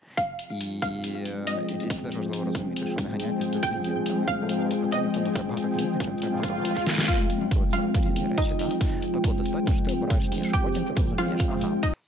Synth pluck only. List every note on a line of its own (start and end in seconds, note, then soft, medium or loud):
0.17 0.74 F5 medium
0.82 1.39 F5 medium
1.47 3.55 D#5 medium
3.63 4.20 G5 medium
4.28 4.84 F5 medium
4.92 7.00 D#5 medium
7.08 7.65 F4 medium
7.08 7.65 F5 loud
7.73 8.30 F4 medium
7.73 8.30 F5 medium
8.38 10.45 D#4 medium
8.38 10.45 D#5 medium
10.53 11.10 G4 medium
10.53 11.10 G5 loud
11.18 11.75 F4 medium
11.18 11.75 F5 medium
11.83 11.94 D#4 medium
11.83 11.94 D#5 loud